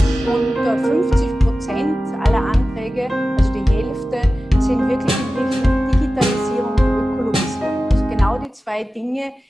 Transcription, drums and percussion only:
0.00 kick, crash
1.13 kick
1.41 kick
2.26 kick
2.54 kick
3.39 kick
3.67 kick
4.23 kick
4.52 kick
5.08 snare
5.51 snare
5.65 kick
5.93 kick
6.21 snare
6.78 kick
7.34 snare
7.91 kick
8.19 kick

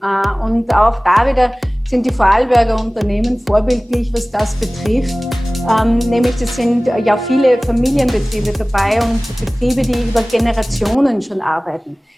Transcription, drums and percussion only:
0.24 kick
0.47 open hi-hat
0.70 kick
0.93 open hi-hat
1.16 kick
1.40 open hi-hat
1.53 open hi-hat
1.63 kick
1.86 open hi-hat
2.09 kick
2.32 open hi-hat
2.55 kick
2.78 open hi-hat
3.01 kick
3.24 open hi-hat
3.47 kick
3.70 open hi-hat
3.93 kick, shaker
4.16 open hi-hat, shaker
4.39 kick, snare, open hi-hat
4.63 open hi-hat, shaker
4.86 kick, shaker
5.09 open hi-hat, shaker
5.22 open hi-hat
5.32 kick, snare, shaker
5.45 closed hi-hat
5.55 open hi-hat, shaker
5.68 closed hi-hat
5.78 kick, shaker
6.01 open hi-hat, shaker
6.24 kick, snare, shaker
6.47 snare, open hi-hat, shaker
6.60 closed hi-hat
7.63 kick, closed hi-hat, shaker
7.77 shaker
7.86 open hi-hat, shaker
7.99 closed hi-hat, shaker
8.08 kick, snare, closed hi-hat, open hi-hat, shaker
8.23 shaker
8.32 open hi-hat, shaker
8.45 closed hi-hat, shaker
8.55 kick, closed hi-hat, shaker
8.69 shaker
8.78 open hi-hat, shaker
8.91 open hi-hat, shaker
9.01 kick, snare, closed hi-hat, shaker
9.14 closed hi-hat, shaker
9.24 open hi-hat, shaker
9.38 closed hi-hat, shaker
9.47 kick, closed hi-hat, shaker
9.61 shaker
9.70 open hi-hat, shaker
9.84 closed hi-hat, shaker
9.93 kick, snare, closed hi-hat, shaker
10.07 shaker
10.16 snare, open hi-hat, shaker
10.30 closed hi-hat, shaker
10.40 kick, closed hi-hat, shaker
10.53 closed hi-hat, shaker
10.63 open hi-hat, shaker
10.76 closed hi-hat, shaker
10.86 kick, snare, closed hi-hat, shaker

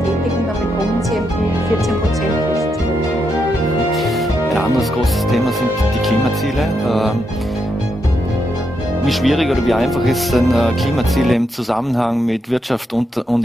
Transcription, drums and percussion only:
0.55 taiko
1.05 taiko low-mid
1.30 taiko
1.80 taiko low-mid
2.05 taiko
2.30 taiko low-mid
2.80 taiko
3.54 taiko
4.04 taiko low-mid
4.29 taiko
4.79 taiko low-mid
5.04 taiko
5.29 taiko low-mid
5.80 taiko
6.55 taiko
7.05 taiko low-mid
7.30 taiko
7.81 taiko low-mid
8.04 taiko
8.30 taiko low-mid
8.79 taiko
9.54 taiko
10.04 taiko low-mid
10.29 taiko
10.80 taiko low-mid
11.05 taiko
11.30 taiko low-mid

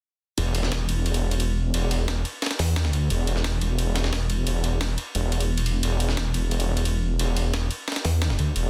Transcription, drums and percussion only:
0.38 ride
0.55 ride
0.63 snare
0.72 snare, ride
0.89 ride
1.06 ride
1.14 ride
1.31 ride
1.40 ride
1.74 ride
1.91 ride
2.08 snare, ride
2.25 ride
2.42 snare, ride
2.46 snare, ride
2.51 snare, ride
2.59 snare, open hi-hat
2.76 snare, ride
2.85 snare
2.93 ride
3.10 ride
3.27 ride
3.36 snare
3.44 snare, ride
3.61 ride
3.79 ride
3.96 snare, ride
4.04 snare
4.13 snare, ride
4.30 ride
4.47 ride
4.64 ride
4.81 snare, ride
4.98 ride
5.15 ride
5.32 ride
5.40 ride
5.58 ride
5.66 ride
5.83 ride
6.00 ride
6.09 snare
6.17 snare, ride
6.34 ride
6.51 ride
6.60 ride
6.77 ride
6.85 ride
7.19 ride
7.37 ride
7.54 snare, ride
7.71 ride
7.88 snare, ride
7.92 snare, ride
7.96 snare, ride
8.05 snare, open hi-hat
8.22 snare, ride
8.30 snare
8.39 ride
8.56 ride

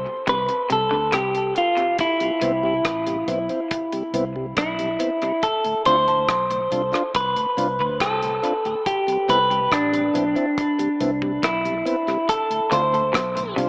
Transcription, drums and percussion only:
0.27 kick, closed hi-hat
0.49 closed hi-hat
0.70 closed hi-hat
1.13 kick, cross-stick, closed hi-hat
1.35 closed hi-hat
1.56 closed hi-hat
1.77 closed hi-hat
1.99 kick, closed hi-hat
2.20 closed hi-hat
2.41 closed hi-hat
2.85 kick, cross-stick, closed hi-hat
3.07 closed hi-hat
3.28 closed hi-hat
3.49 closed hi-hat
3.71 kick, closed hi-hat
3.92 closed hi-hat
4.14 closed hi-hat
4.57 kick, cross-stick, closed hi-hat
4.79 closed hi-hat
5.00 closed hi-hat
5.22 closed hi-hat
5.43 kick, closed hi-hat
5.64 closed hi-hat
5.85 closed hi-hat
6.08 closed hi-hat
6.28 kick, cross-stick, closed hi-hat
6.51 closed hi-hat
6.72 closed hi-hat
6.93 cross-stick, closed hi-hat
7.15 kick, closed hi-hat
7.36 closed hi-hat
7.58 closed hi-hat
8.00 kick, cross-stick, closed hi-hat
8.22 closed hi-hat
8.44 closed hi-hat
8.65 closed hi-hat
8.86 kick, closed hi-hat
9.08 closed hi-hat
9.29 closed hi-hat
9.51 closed hi-hat
9.72 kick, cross-stick, closed hi-hat
9.94 closed hi-hat
10.15 closed hi-hat
10.36 closed hi-hat
10.58 kick, closed hi-hat
10.79 closed hi-hat
11.01 closed hi-hat
11.22 kick
11.43 kick, cross-stick, closed hi-hat
11.65 closed hi-hat
11.86 closed hi-hat
12.08 closed hi-hat
12.29 kick, closed hi-hat
12.51 closed hi-hat
12.72 closed hi-hat
12.94 closed hi-hat
13.14 kick, cross-stick, closed hi-hat
13.37 closed hi-hat
13.58 closed hi-hat

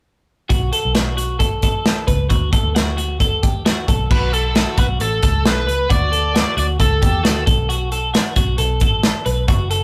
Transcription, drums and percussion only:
0.50 kick, closed hi-hat
0.73 closed hi-hat
0.95 snare, closed hi-hat
1.18 closed hi-hat
1.40 kick, closed hi-hat
1.62 kick, closed hi-hat
1.86 snare, closed hi-hat
2.08 kick, closed hi-hat
2.30 kick, closed hi-hat
2.53 kick, closed hi-hat
2.76 snare, closed hi-hat
2.98 closed hi-hat
3.20 kick, closed hi-hat
3.43 kick, closed hi-hat
3.66 snare, closed hi-hat
3.88 kick, closed hi-hat
4.11 kick, crash
4.33 closed hi-hat
4.55 snare, closed hi-hat
4.78 kick, closed hi-hat
5.00 closed hi-hat
5.23 kick, closed hi-hat
5.46 snare, closed hi-hat
5.69 closed hi-hat
5.90 kick, closed hi-hat
6.13 closed hi-hat
6.36 snare, closed hi-hat
6.58 closed hi-hat
6.80 kick, closed hi-hat
7.02 kick, closed hi-hat
7.25 snare, closed hi-hat
7.47 kick, closed hi-hat
7.70 closed hi-hat
7.92 closed hi-hat
8.15 snare, closed hi-hat
8.36 kick, closed hi-hat
8.58 closed hi-hat
8.80 kick, closed hi-hat
9.03 snare, closed hi-hat
9.26 closed hi-hat
9.48 kick, closed hi-hat
9.71 closed hi-hat

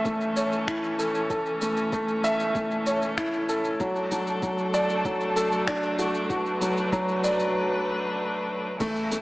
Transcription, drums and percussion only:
0.05 kick, shaker
0.21 shaker
0.36 shaker
0.52 shaker
0.68 finger snap, kick, shaker
0.84 shaker
0.99 shaker
1.15 shaker
1.30 kick, shaker
1.46 shaker
1.61 shaker
1.77 shaker
1.92 kick, shaker
2.08 shaker
2.24 shaker
2.40 shaker
2.55 kick, shaker
2.71 shaker
2.86 shaker
3.02 shaker
3.17 finger snap, kick, shaker
3.33 shaker
3.49 shaker
3.64 shaker
3.80 kick, shaker
3.96 shaker
4.11 shaker
4.27 shaker
4.42 kick, shaker
4.58 shaker
4.74 shaker
4.89 shaker
5.05 kick, shaker
5.21 shaker
5.36 shaker
5.52 shaker
5.67 finger snap, kick, shaker
5.83 shaker
5.99 shaker
6.14 shaker
6.30 kick, shaker
6.46 shaker
6.61 shaker
6.77 shaker
6.92 kick, shaker
7.08 shaker
7.24 shaker
7.39 shaker
8.80 kick, crash, shaker
8.96 shaker
9.12 shaker

